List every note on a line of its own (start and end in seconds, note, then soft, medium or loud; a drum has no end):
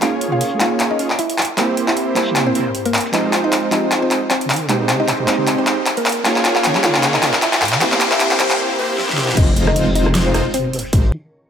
0.00 0.57 G#3 medium
0.00 0.58 A#3 medium
0.00 0.97 A#3 medium
0.00 0.97 C#4 medium
0.00 0.58 C#4 medium
0.00 0.59 D#4 medium
0.00 0.27 F4 medium
0.00 0.97 F4 medium
0.00 0.59 F4 medium
0.00 0.97 G#4 medium
0.00 0.97 C#5 loud
0.00 0.27 F5 medium
0.00 clap medium
0.00 closed hi-hat medium
0.21 closed hi-hat medium
0.32 0.56 F4 medium
0.32 0.56 F5 medium
0.41 closed hi-hat medium
0.58 1.36 G#3 medium
0.58 1.37 A#3 medium
0.58 1.37 C#4 medium
0.58 1.38 D#4 medium
0.58 0.86 F4 medium
0.58 0.86 F5 medium
0.58 clap medium
0.58 closed hi-hat medium
0.62 1.38 F4 medium
0.80 clap medium
0.80 closed hi-hat medium
0.91 1.15 D#4 medium
0.91 1.15 D#5 medium
0.99 1.08 A#3 medium
0.99 1.08 C#4 medium
0.99 1.08 F4 medium
0.99 1.08 G#4 medium
0.99 1.08 C#5 medium
0.99 closed hi-hat medium
1.10 clap medium
1.19 1.44 E4 medium
1.19 1.44 E5 medium
1.19 closed hi-hat medium
1.30 closed hi-hat medium
1.38 clap medium
1.38 closed hi-hat soft
1.42 closed hi-hat medium
1.45 closed hi-hat medium
1.57 1.68 G3 loud
1.57 1.68 A#3 medium
1.57 2.53 A#3 medium
1.57 2.53 C4 medium
1.57 1.68 C4 medium
1.57 2.53 E4 medium
1.57 1.68 E4 medium
1.57 2.53 G4 medium
1.57 1.68 G4 loud
1.57 2.53 C5 loud
1.57 clap medium
1.57 closed hi-hat medium
1.77 closed hi-hat medium
1.88 2.12 E4 medium
1.88 2.12 E5 medium
1.88 clap medium
1.97 closed hi-hat medium
2.14 3.11 G3 medium
2.14 3.11 A#3 medium
2.14 2.42 C4 medium
2.14 3.12 C4 medium
2.14 3.12 E4 medium
2.14 3.13 G4 medium
2.14 2.42 C5 loud
2.14 clap medium
2.14 closed hi-hat medium
2.36 clap medium
2.36 closed hi-hat medium
2.47 2.79 C4 medium
2.47 2.79 C5 loud
2.55 2.64 A#3 medium
2.55 2.64 C4 medium
2.55 2.64 E4 medium
2.55 2.64 G4 medium
2.55 2.64 C5 medium
2.55 closed hi-hat medium
2.75 closed hi-hat medium
2.85 3.10 A#3 medium
2.85 3.10 A#4 loud
2.85 closed hi-hat medium
2.94 clap medium
2.94 closed hi-hat soft
2.98 closed hi-hat medium
3.01 closed hi-hat medium
3.12 3.69 F3 medium
3.12 3.69 G#3 medium
3.12 4.09 G#3 medium
3.12 4.09 C4 medium
3.12 3.70 C4 medium
3.12 4.09 D#4 medium
3.12 3.39 D#4 medium
3.12 3.71 D#4 medium
3.12 4.09 F4 medium
3.12 4.09 C5 loud
3.12 3.39 D#5 medium
3.12 clap medium
3.12 closed hi-hat medium
3.12 riser medium
3.16 3.71 G4 medium
3.33 clap medium
3.33 closed hi-hat medium
3.44 3.68 D#4 medium
3.44 3.68 D#5 loud
3.53 clap medium
3.53 closed hi-hat medium
3.70 4.66 F3 medium
3.70 4.67 G#3 medium
3.70 4.67 C4 medium
3.70 3.97 D#4 medium
3.70 4.68 D#4 medium
3.70 4.68 G4 medium
3.70 3.97 D#5 loud
3.70 clap medium
3.70 closed hi-hat medium
3.92 clap medium
3.92 closed hi-hat medium
4.02 4.26 C4 medium
4.02 4.27 C5 medium
4.11 4.20 G#3 medium
4.11 4.20 C4 medium
4.11 4.20 D#4 medium
4.11 4.20 F4 medium
4.11 4.20 C5 medium
4.11 clap medium
4.11 closed hi-hat medium
4.30 4.56 C4 medium
4.30 4.56 C5 medium
4.30 clap medium
4.30 closed hi-hat medium
4.41 closed hi-hat medium
4.50 clap medium
4.50 closed hi-hat soft
4.54 closed hi-hat medium
4.56 closed hi-hat medium
4.68 4.79 G#3 loud
4.68 5.65 G#3 medium
4.68 4.79 A#3 medium
4.68 5.65 C4 medium
4.68 4.80 C4 medium
4.68 5.65 D#4 medium
4.68 4.80 D#4 medium
4.68 5.65 G4 medium
4.68 4.80 G4 loud
4.68 5.65 C5 loud
4.68 clap medium
4.68 closed hi-hat medium
4.89 clap medium
4.89 closed hi-hat medium
5.00 5.24 D#4 medium
5.00 5.24 D#5 loud
5.08 clap medium
5.08 closed hi-hat medium
5.26 6.22 G#3 medium
5.26 6.23 A#3 medium
5.26 5.53 C4 medium
5.26 6.23 C4 medium
5.26 6.24 D#4 medium
5.26 5.53 C5 medium
5.26 clap medium
5.26 closed hi-hat medium
5.30 6.24 G4 medium
5.47 clap medium
5.47 closed hi-hat medium
5.58 5.91 C4 medium
5.58 5.91 C5 loud
5.67 5.76 G#3 medium
5.67 5.76 C4 medium
5.67 5.76 D#4 medium
5.67 5.76 G4 medium
5.67 5.76 C5 medium
5.67 clap medium
5.67 closed hi-hat medium
5.86 clap medium
5.86 closed hi-hat medium
5.97 6.21 A#3 medium
5.97 6.21 A#4 medium
5.97 closed hi-hat medium
6.06 clap medium
6.06 closed hi-hat soft
6.09 closed hi-hat medium
6.12 closed hi-hat medium
6.23 6.81 G#3 medium
6.23 6.81 A#3 medium
6.23 7.21 A#3 loud
6.23 7.21 C#4 medium
6.23 6.82 C#4 medium
6.23 6.82 D#4 medium
6.23 7.21 F4 medium
6.23 6.51 F4 medium
6.23 6.83 F4 medium
6.23 7.21 G#4 medium
6.23 7.21 C#5 loud
6.23 6.51 F5 loud
6.23 clap medium
6.23 closed hi-hat medium
6.36 clap medium
6.45 clap medium
6.45 closed hi-hat medium
6.56 6.80 F4 medium
6.56 6.80 F5 loud
6.56 clap medium
6.64 clap loud
6.64 closed hi-hat medium
6.75 clap medium
6.82 7.60 G#3 medium
6.82 7.60 A#3 medium
6.82 7.61 C#4 medium
6.82 7.61 D#4 medium
6.82 7.09 F4 medium
6.82 7.62 F4 medium
6.82 7.09 F5 loud
6.82 clap medium
6.82 closed hi-hat medium
6.94 clap medium
7.03 clap loud
7.03 closed hi-hat medium
7.14 7.38 D#4 medium
7.14 7.38 D#5 medium
7.14 clap medium
7.23 7.32 A#3 medium
7.23 7.32 C#4 medium
7.23 7.32 F4 medium
7.23 7.32 G#4 medium
7.23 7.32 C#5 medium
7.23 clap medium
7.23 closed hi-hat medium
7.33 clap medium
7.42 7.68 E4 medium
7.42 7.68 E5 medium
7.42 clap medium
7.42 closed hi-hat medium
7.53 clap medium
7.53 closed hi-hat medium
7.62 clap loud
7.62 closed hi-hat soft
7.65 closed hi-hat medium
7.68 closed hi-hat medium
7.72 clap medium
7.80 7.91 G3 loud
7.80 7.91 A#3 medium
7.80 8.76 A#3 medium
7.80 8.76 C4 medium
7.80 7.91 C4 medium
7.80 8.76 E4 medium
7.80 7.92 E4 medium
7.80 8.76 G4 medium
7.80 7.92 G4 loud
7.80 8.76 C5 loud
7.80 clap loud
7.80 closed hi-hat medium
7.92 clap medium
8.01 clap loud
8.01 closed hi-hat medium
8.12 8.36 E4 medium
8.12 8.36 E5 loud
8.12 clap medium
8.20 clap loud
8.20 closed hi-hat medium
8.31 clap loud
8.38 8.58 G3 medium
8.38 8.59 A#3 medium
8.38 8.59 C4 medium
8.38 8.60 E4 medium
8.38 8.59 C5 loud
8.38 clap loud
8.38 closed hi-hat medium
8.42 8.60 G4 medium
8.50 clap loud
8.79 9.35 A#3 medium
8.79 9.35 C4 medium
8.79 9.35 E4 medium
8.79 9.35 G4 medium
8.79 9.35 C5 medium
8.98 snare medium
9.09 snare medium
9.18 snare medium
9.28 snare medium
9.37 10.33 F1 loud
9.37 10.32 C4 medium
9.37 9.62 D#4 medium
9.37 10.32 D#4 medium
9.37 10.32 F4 medium
9.37 9.62 D#5 loud
9.37 kick loud
9.37 closed hi-hat medium
9.37 crash loud
9.37 impact medium
9.56 closed hi-hat medium
9.67 9.92 D#4 medium
9.67 9.91 D#5 loud
9.67 cross-stick medium
9.76 closed hi-hat medium
9.95 10.21 D#4 medium
9.95 10.21 D#5 medium
9.95 closed hi-hat medium
10.06 cross-stick medium
10.15 snare loud
10.15 closed hi-hat medium
10.26 10.50 C4 medium
10.26 10.50 C5 medium
10.34 10.41 F1 loud
10.34 10.43 G#3 medium
10.34 10.43 C4 medium
10.34 10.43 D#4 medium
10.34 10.43 F4 medium
10.34 10.43 C5 medium
10.34 cross-stick medium
10.34 closed hi-hat medium
10.54 10.79 C4 medium
10.54 10.79 C5 loud
10.54 closed hi-hat medium
10.73 closed hi-hat medium
10.79 closed hi-hat medium
10.93 11.12 G#1 loud
10.93 11.12 G#3 loud
10.93 11.12 C4 medium
10.93 11.12 D#4 medium
10.93 11.12 G4 medium
10.93 11.12 C5 loud
10.93 kick loud
10.93 closed hi-hat medium